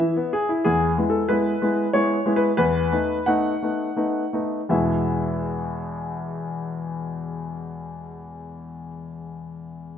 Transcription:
0.00 0.15 E3 medium
0.00 0.30 E5 medium
0.17 0.33 B3 soft
0.33 0.49 G#4 medium
0.49 0.64 E4 medium
0.65 0.96 E2 medium
0.65 0.90 G#4 medium
0.98 1.20 G#3 soft
0.98 1.21 B3 soft
0.98 1.21 E4 soft
1.10 1.30 A4 medium
1.29 1.52 G#3 soft
1.29 1.53 B3 soft
1.29 1.53 E4 soft
1.29 1.89 B4 medium
1.62 1.84 G#3 soft
1.62 1.85 B3 soft
1.62 1.85 E4 soft
1.93 2.17 G#3 soft
1.93 2.17 B3 soft
1.93 2.17 E4 soft
1.93 2.32 C#5 medium
2.26 2.49 G#3 soft
2.26 2.49 B3 soft
2.26 2.49 E4 medium
2.36 2.49 B4 medium
2.57 2.91 E2 medium
2.57 3.26 B4 medium
2.92 3.17 A3 soft
2.92 3.17 B3 soft
2.92 3.17 D#4 soft
3.26 3.52 A3 soft
3.26 3.52 B3 soft
3.26 3.52 D#4 soft
3.26 4.33 F#5 medium
3.63 3.87 A3 soft
3.63 3.88 B3 soft
3.63 3.88 D#4 soft
3.97 4.23 A3 soft
3.97 4.23 B3 soft
3.97 4.23 D#4 soft
4.33 4.59 A3 soft
4.33 4.60 B3 soft
4.33 4.60 D#4 soft
4.69 8.86 E2 soft
4.69 8.86 B2 soft
4.69 8.87 G#3 soft
4.69 8.87 B3 soft
4.69 8.87 E4 soft
4.69 8.87 G#4 soft
4.69 8.87 E5 soft

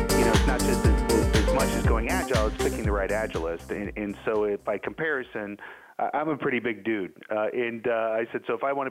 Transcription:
0.09 0.29 G1 medium
0.09 0.21 G3 medium
0.09 0.21 A#3 medium
0.09 0.17 D4 medium
0.09 0.21 A4 loud
0.09 open hi-hat loud
0.09 maracas medium
0.22 0.33 G3 medium
0.22 0.33 A#3 medium
0.22 0.29 D4 medium
0.22 0.33 A4 loud
0.22 maracas soft
0.34 0.54 G1 medium
0.34 0.50 G3 medium
0.34 0.50 A#3 medium
0.34 0.50 A4 medium
0.34 0.42 A#4 loud
0.34 kick loud
0.34 clap loud
0.34 maracas soft
0.47 0.54 D4 medium
0.47 maracas soft
0.59 0.79 G1 medium
0.59 0.81 G3 medium
0.59 0.81 A#3 medium
0.59 0.67 D4 medium
0.59 0.81 A4 medium
0.59 open hi-hat loud
0.59 maracas medium
0.73 maracas soft
0.84 1.04 C2 medium
0.84 1.06 G3 medium
0.84 1.06 A#3 medium
0.84 0.92 D4 medium
0.84 1.06 A4 loud
0.84 kick loud
0.84 maracas medium
0.97 1.04 D4 medium
0.97 maracas soft
1.09 1.29 C2 medium
1.09 1.21 G3 medium
1.09 1.20 A#3 medium
1.09 1.20 A4 medium
1.09 1.17 A#4 medium
1.09 open hi-hat loud
1.09 maracas medium
1.22 1.31 G3 medium
1.22 1.31 A#3 medium
1.22 1.29 D4 medium
1.22 1.31 A4 medium
1.22 kick medium
1.22 maracas soft
1.34 1.54 G1 medium
1.34 1.56 G3 medium
1.34 1.56 A#3 medium
1.34 1.42 D4 medium
1.34 1.56 A4 medium
1.34 kick loud
1.34 clap loud
1.34 maracas medium
1.47 1.54 C5 loud
1.47 maracas soft
1.59 1.69 G1 loud
1.59 1.75 G3 medium
1.59 1.75 A#3 medium
1.59 1.67 D4 medium
1.59 1.75 A#4 loud
1.59 open hi-hat loud
1.59 maracas medium
1.72 1.82 G1 medium
1.72 1.79 D4 medium
1.72 maracas soft
1.84 2.04 C2 loud
1.84 1.92 G4 medium
1.84 kick loud
1.98 2.04 C4 medium
2.09 2.19 C2 medium
2.09 2.17 C4 medium
2.09 open hi-hat loud
2.22 2.29 G4 medium
2.34 2.54 C2 medium
2.34 2.42 C4 medium
2.34 kick loud
2.34 clap loud
2.47 2.54 C4 medium
2.59 2.79 C2 loud
2.59 2.67 G4 medium
2.59 clap medium
2.59 open hi-hat loud
2.72 2.79 C4 medium
2.84 3.04 C2 medium
2.84 2.92 C4 medium
2.84 kick loud
2.97 3.04 A4 medium
3.09 3.29 G1 medium
3.09 3.17 C4 medium
3.09 open hi-hat loud
3.22 3.29 C4 medium
3.34 3.54 C2 medium
3.34 3.42 C4 medium
3.34 kick loud
3.34 clap loud
3.47 3.54 G4 medium
3.59 3.69 C2 medium
3.59 3.67 C4 medium
3.59 open hi-hat loud
3.72 3.82 C2 medium
3.72 3.79 C4 medium
3.84 3.92 C4 medium
3.84 kick loud
3.97 4.04 G4 medium
4.09 4.29 C2 medium
4.09 4.17 C4 medium
4.09 open hi-hat loud
4.23 4.29 C4 medium
4.34 4.42 G4 loud
4.34 kick loud
4.34 clap loud
4.48 4.54 C4 medium
4.59 4.79 C2 medium
4.59 4.67 C4 medium
4.59 open hi-hat loud
4.84 5.04 F#2 medium
4.84 4.92 C4 medium
4.84 kick loud
4.84 clap medium
4.98 5.04 C4 medium
5.09 5.29 F#2 medium
5.09 5.17 D4 medium
5.09 open hi-hat loud
5.22 5.29 C4 medium
5.22 kick medium
5.34 5.54 C2 medium
5.34 5.42 C4 medium
5.34 kick loud
5.34 clap loud
5.47 5.54 C4 medium
5.59 5.69 C2 medium
5.59 5.67 C4 medium
5.59 open hi-hat loud
5.72 5.82 C2 medium
5.72 5.79 C4 medium

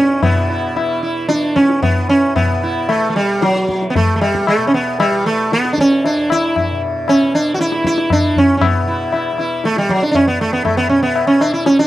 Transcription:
0.00 0.25 B2 medium
0.00 0.79 E3 medium
0.00 0.23 C#4 medium
0.09 1.87 E2 medium
0.22 2.42 B2 medium
0.22 0.99 B3 medium
0.22 0.48 E4 soft
0.22 tabla na medium
0.22 tabla ge medium
0.50 0.75 E4 soft
0.76 1.34 E3 medium
0.76 1.01 E4 soft
0.76 tabla na medium
1.03 1.28 E4 soft
1.29 1.57 D4 medium
1.29 tabla te medium
1.34 2.96 E3 medium
1.43 tabla te medium
1.56 1.82 C#4 medium
1.56 tabla ke medium
1.70 tabla te medium
1.82 2.07 B3 medium
1.82 tabla tin medium
1.82 tabla ge medium
1.87 4.03 E2 medium
2.09 2.34 C#4 medium
2.36 2.89 B3 medium
2.36 tabla na medium
2.36 tabla ge medium
2.42 4.57 B2 medium
2.63 2.88 E4 soft
2.89 3.09 A3 medium
2.89 tabla na medium
2.96 3.50 E3 medium
3.10 3.16 A3 soft
3.16 3.43 G3 medium
3.42 3.85 F#3 medium
3.42 tabla te medium
3.50 5.10 E3 medium
3.56 tabla te soft
3.69 tabla ke medium
3.82 tabla te medium
3.90 3.95 B3 medium
3.95 4.15 A3 medium
3.95 tabla tin medium
3.95 tabla ge medium
4.03 6.16 E2 medium
4.16 4.21 A3 medium
4.21 4.48 G3 medium
4.21 tabla na medium
4.35 tabla ke soft
4.47 4.67 A3 medium
4.47 tabla na medium
4.57 6.70 B2 medium
4.67 4.73 C#4 medium
4.74 4.99 B3 medium
5.00 5.26 G3 medium
5.00 tabla na medium
5.10 5.64 E3 medium
5.26 5.53 A3 medium
5.52 5.71 B3 medium
5.52 tabla te medium
5.64 7.24 E3 medium
5.64 tabla te medium
5.73 5.78 D4 medium
5.78 6.05 C#4 loud
5.78 tabla ke medium
5.91 tabla te soft
6.04 6.31 D4 medium
6.04 tabla tin medium
6.17 8.28 E2 medium
6.30 6.57 E4 medium
6.30 tabla na medium
6.56 6.81 E4 soft
6.56 tabla na medium
6.56 tabla ge medium
6.70 8.80 B2 medium
7.08 7.34 C#4 medium
7.08 tabla na medium
7.24 7.75 E3 medium
7.35 7.53 D4 medium
7.54 7.60 F#4 medium
7.59 7.85 E4 loud
7.59 tabla te medium
7.72 9.32 E3 medium
7.72 tabla te medium
7.84 8.12 E4 loud
7.84 tabla ke medium
7.98 tabla te medium
8.10 8.38 D4 medium
8.10 tabla na medium
8.10 tabla ge medium
8.28 10.36 E2 medium
8.36 8.56 C#4 medium
8.36 tabla ge medium
8.57 8.62 C#4 medium
8.61 9.35 B3 medium
8.61 tabla na medium
8.61 tabla ge medium
8.81 10.89 B2 medium
8.88 9.11 E4 soft
9.12 9.37 E4 soft
9.12 tabla na medium
9.32 9.85 E3 medium
9.38 9.63 E4 soft
9.38 tabla na medium
9.64 9.78 A3 medium
9.64 tabla te medium
9.76 9.91 G3 medium
9.76 tabla te medium
9.85 11.40 E3 medium
9.89 10.02 F#3 medium
9.89 tabla ke medium
10.02 10.10 D4 medium
10.02 tabla te medium
10.11 10.27 C#4 medium
10.11 10.15 D4 medium
10.11 tabla tin medium
10.11 tabla ge medium
10.28 10.41 B3 medium
10.36 11.86 E2 medium
10.41 10.52 A3 medium
10.53 10.64 B3 medium
10.65 10.77 A3 medium
10.65 tabla na medium
10.65 tabla ge medium
10.77 10.89 B3 medium
10.89 11.86 B2 medium
10.89 11.02 C#4 medium
11.03 11.27 B3 medium
11.16 tabla na medium
11.27 11.40 C#4 medium
11.40 11.86 E3 medium
11.40 11.53 D4 medium
11.40 tabla na medium
11.54 11.66 E4 medium
11.66 11.79 C#4 medium
11.66 tabla te medium
11.79 11.86 D4 medium
11.79 tabla te medium

